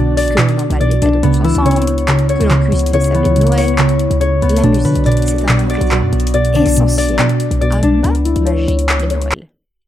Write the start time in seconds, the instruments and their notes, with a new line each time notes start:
Already playing: 808-style bass B1, synth pluck B2 D3, harp B3 D4 D5, ambient pad B3 F#4 D5
0.17 harp D5, open hi-hat
0.27 808-style bass A1, closed hi-hat
0.38 synth pluck B2, clap, closed hi-hat
0.49 closed hi-hat
0.59 closed hi-hat
0.70 808-style bass B1, closed hi-hat
0.80 synth pluck B2, harp D5, closed hi-hat
0.91 closed hi-hat
1.02 808-style bass B1, harp D4, closed hi-hat
1.23 808-style bass C#2, ambient pad C#3 B3 E4, synth pluck C#3, harp B3, closed hi-hat
1.34 closed hi-hat
1.44 synth pluck E3, harp E4, closed hi-hat
1.55 808-style bass C#2, closed hi-hat
1.65 synth pluck C#3, harp C#5, closed hi-hat
1.71 closed hi-hat
1.76 closed hi-hat
1.82 closed hi-hat
1.87 closed hi-hat
1.98 closed hi-hat
2.08 synth pluck C#3, clap, closed hi-hat
2.19 closed hi-hat
2.29 harp C#5, closed hi-hat
2.40 808-style bass C#2, closed hi-hat
2.50 synth pluck C#3, clap, closed hi-hat
2.72 808-style bass C#2, closed hi-hat
2.79 closed hi-hat
2.86 closed hi-hat
2.93 synth pluck C#3, harp C#5, closed hi-hat
3.04 closed hi-hat
3.15 synth pluck E3, harp B3, closed hi-hat
3.25 808-style bass C#2, closed hi-hat
3.36 synth pluck C#3, closed hi-hat
3.41 closed hi-hat
3.47 closed hi-hat
3.52 closed hi-hat
3.58 harp C#5, open hi-hat
3.68 closed hi-hat
3.78 synth pluck C#3, clap, closed hi-hat
3.89 closed hi-hat
3.99 closed hi-hat
4.10 808-style bass C#2, closed hi-hat
4.21 synth pluck C#3, harp C#5, closed hi-hat
4.42 808-style bass C#2, harp B3, closed hi-hat
4.49 closed hi-hat
4.57 closed hi-hat
4.63 808-style bass B1, synth pluck B2, ambient pad B3 F#4 D5, harp D4, closed hi-hat
4.74 closed hi-hat
4.85 808-style bass B2, synth pluck D3, harp B4, closed hi-hat
4.95 808-style bass B1, closed hi-hat
5.06 synth pluck B2, harp D5, closed hi-hat
5.12 closed hi-hat
5.17 closed hi-hat
5.22 closed hi-hat
5.28 closed hi-hat
5.38 closed hi-hat
5.49 synth pluck B2, clap, closed hi-hat
5.59 closed hi-hat
5.70 harp D5, closed hi-hat
5.81 808-style bass B1, closed hi-hat
5.91 synth pluck B2, clap, closed hi-hat
6.02 808-style bass F#2
6.13 808-style bass B1, closed hi-hat
6.20 closed hi-hat
6.27 closed hi-hat
6.34 synth pluck B2, harp D5, closed hi-hat
6.45 closed hi-hat
6.55 synth pluck D3, harp D4, closed hi-hat
6.66 808-style bass B1, closed hi-hat
6.76 synth pluck B2, closed hi-hat
6.98 harp D5, open hi-hat
7.08 808-style bass A1, closed hi-hat
7.19 synth pluck B2, clap, closed hi-hat
7.29 closed hi-hat
7.40 closed hi-hat
7.51 808-style bass B1, closed hi-hat
7.61 synth pluck B2, harp D5, closed hi-hat
7.72 closed hi-hat
7.83 808-style bass B1, harp D4, closed hi-hat
8.04 808-style bass C#2, harp B3, closed hi-hat
8.15 closed hi-hat
8.25 harp E4, closed hi-hat
8.36 808-style bass C#2, closed hi-hat
8.47 harp C#5, closed hi-hat
8.68 808-style bass C#2, closed hi-hat
8.79 closed hi-hat
8.89 clap, closed hi-hat
9.00 closed hi-hat
9.10 harp C#5, closed hi-hat
9.22 closed hi-hat